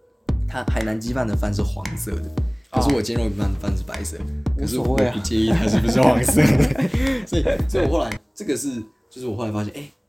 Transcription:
0.29 0.47 G1 loud
0.29 kick loud
0.68 0.86 G1 medium
0.68 kick medium
0.81 finger snap loud
1.07 1.25 A#1 medium
1.33 kick medium
1.46 1.55 G1 medium
1.59 1.77 G2 loud
1.59 kick medium
1.85 2.03 A#1 medium
1.85 finger snap loud
2.11 2.47 D#2 medium
2.38 kick loud
2.76 2.94 D#2 medium
2.76 kick medium
2.90 finger snap loud
3.16 3.34 D#2 medium
3.16 kick medium
3.42 kick medium
3.55 3.64 D#2 medium
3.68 3.86 D#3 loud
3.68 kick medium
3.94 4.12 D#2 medium
3.94 finger snap loud
4.20 4.38 D2 medium
4.46 4.64 C#2 medium
4.46 kick medium
4.85 5.03 C#2 loud
4.85 kick medium
4.98 finger snap loud
5.25 5.43 D#2 medium
5.51 kick medium
5.64 5.78 C#2 medium
5.77 5.95 C#3 medium
5.77 kick medium
6.03 6.31 C#2 medium
6.03 finger snap loud
6.29 6.65 F1 loud
6.55 kick loud
6.94 7.12 F1 medium
6.94 kick medium
7.07 finger snap loud
7.33 7.51 F1 medium
7.33 kick medium
7.59 kick medium
7.72 7.81 F1 loud
7.85 8.03 F2 medium
7.85 kick medium
8.12 8.17 F1 medium
8.12 finger snap loud

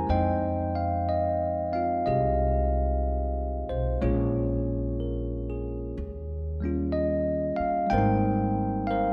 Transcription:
0.07 2.02 F2 medium
0.07 4.00 G#3 soft
0.07 1.71 C4 soft
0.07 2.02 C5 medium
0.07 1.08 D#5 medium
0.07 0.76 G5 medium
0.11 4.03 D#4 soft
0.75 1.06 F5 medium
1.09 1.69 D#5 medium
1.73 4.01 C4 soft
1.73 4.01 F4 soft
1.73 2.04 F5 medium
2.06 3.65 C2 medium
2.06 3.99 G4 soft
2.06 3.98 G#4 soft
2.06 3.00 D#5 medium
3.69 4.00 B1 medium
3.69 4.03 C5 medium
4.01 5.93 A#1 medium
4.01 5.96 G#3 soft
4.01 5.97 A#3 soft
4.01 5.97 C#4 soft
4.01 5.97 F4 medium
4.01 5.48 G#4 medium
4.01 6.90 C#5 medium
5.00 5.76 A#4 soft
5.50 6.18 G#4 soft
5.97 7.54 D#2 medium
6.60 7.85 G3 soft
6.60 7.89 A#3 soft
6.60 7.92 C#4 soft
6.65 7.93 F4 medium
6.92 7.53 D#5 medium
7.56 7.91 F5 medium
7.56 muted upright bass stroke soft
7.87 9.12 G3 medium
7.87 8.90 G5 loud
7.91 9.12 G#1 medium
7.91 9.12 A#3 soft
7.91 9.12 C4 soft
7.91 8.89 A#4 medium
7.91 8.90 C5 medium
7.98 9.12 D#4 medium
8.87 9.12 A#4 medium
8.87 9.12 C5 medium
8.87 9.12 F5 medium

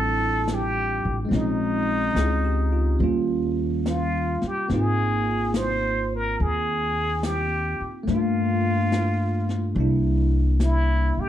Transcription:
0.00 1.00 A1 medium
0.00 1.32 G3 soft
0.00 1.28 C4 soft
0.00 1.32 D4 soft
0.00 1.33 E4 soft
0.00 1.33 F4 soft
0.00 0.56 A4 medium
0.48 snare soft
0.48 hi-hat pedal soft
0.54 1.18 G4 medium
1.05 1.30 A1 medium
1.25 2.97 G#3 medium
1.25 2.99 C4 soft
1.31 2.11 A#1 medium
1.31 3.01 C#4 soft
1.31 brush sweep soft
1.31 snare soft
1.36 3.02 D#4 medium
1.36 2.99 D#4 medium
2.15 2.96 C#2 medium
2.15 2.70 G#4 soft
2.15 snare soft
2.15 hi-hat pedal soft
2.45 2.88 G4 soft
2.72 3.03 F4 soft
2.99 4.39 D#2 medium
2.99 4.69 G3 soft
2.99 4.67 A#3 soft
2.99 4.71 C#4 soft
2.99 brush sweep soft
3.04 4.72 F4 medium
3.86 4.48 F4 medium
3.86 snare soft
3.86 hi-hat pedal soft
4.42 muted upright bass stroke soft
4.42 snare soft
4.47 4.72 G4 medium
4.68 6.35 G#1 medium
4.68 8.06 A#3 soft
4.68 8.08 C4 soft
4.68 brush sweep soft
4.68 snare soft
4.72 8.09 D#4 soft
4.72 8.10 F4 soft
4.72 5.58 G#4 medium
5.54 6.14 C5 medium
5.54 snare soft
5.54 hi-hat pedal soft
6.15 6.43 A#4 medium
6.39 7.77 D#2 medium
6.39 7.25 G#4 medium
6.39 brush sweep soft
7.23 7.91 G4 medium
7.23 snare soft
7.23 hi-hat pedal soft
7.80 muted upright bass stroke soft
8.03 9.74 A3 medium
8.07 9.72 G2 medium
8.07 9.76 A#3 soft
8.07 9.77 D4 soft
8.07 9.74 F4 medium
8.07 brush sweep soft
8.07 snare soft
8.15 9.80 F4 soft
8.92 snare soft
8.92 hi-hat pedal soft
9.49 snare soft
9.75 11.13 C2 medium
9.75 11.28 G3 soft
9.75 11.28 A#3 soft
9.75 11.28 D4 soft
9.75 brush sweep soft
9.80 11.28 E4 soft
10.60 snare soft
10.60 hi-hat pedal soft
10.64 11.22 E4 medium
11.17 11.28 G4 medium
11.17 muted upright bass stroke soft

